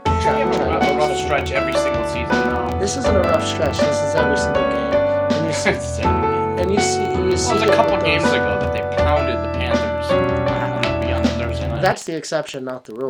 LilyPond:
<<
  \new Staff \with { instrumentName = "Grand piano" } { \time 4/4 \key d \major \tempo 4 = 81 <a a'>16 <a a'>8. <fis' fis''>4 <e' e''>16 <d' d''>8. b'8. r16 | <d' d''>16 <e' e''>8. <d' d''>8 b'8 <cis' cis''>8 <d' d''>4 r8 | <a a'>16 <a a'>8. <fis' fis''>4 <e' e''>16 <d' d''>8. <b b'>8. r16 | <d' d''>16 <e' e''>8. <d' d''>8 <cis' cis''>8 <d' d''>8 <e' e''>4 r8 | }
  \new Staff \with { instrumentName = "Grand piano" } { \clef bass \time 4/4 \key d \major r8 <e fis b>2~ <e fis b>8 <e fis b>8 r8 | <g a b>4. <g a b>8 r2 | <e fis b>8 r4 <e fis b>8 r2 | r4. <fis g d'>4. r4 | }
  \new Staff \with { instrumentName = "Fretless electric bass" } { \clef bass \time 4/4 \key d \major d,4. d,4 d,4 fis,,8 | g,,4. d,4 g,,4 e,,8 | fis,,4. fis,,4 fis,,4 fis,,8 | e,,4. b,,4 e,,4 cis,8 | }
  \new DrumStaff \with { instrumentName = "Drums" } \drummode { \time 4/4 <cymc bd tomfh>8. tomfh16 sn8 tomfh16 tomfh16 r8 bd16 tomfh16 sn16 tomfh16 tomfh8 | <bd tomfh>8. tomfh16 sn8 tomfh16 tomfh16 bd8 bd8 sn8 tomfh8 | <bd tomfh>8. tomfh16 sn8 tomfh16 tomfh16 r8 bd16 tomfh16 sn16 tomfh16 tomfh8 | <bd tomfh>8. tomfh16 sn8 tomfh16 tomfh16 bd8 bd16 tomfh16 sn16 tomfh16 tomfh8 | }
>>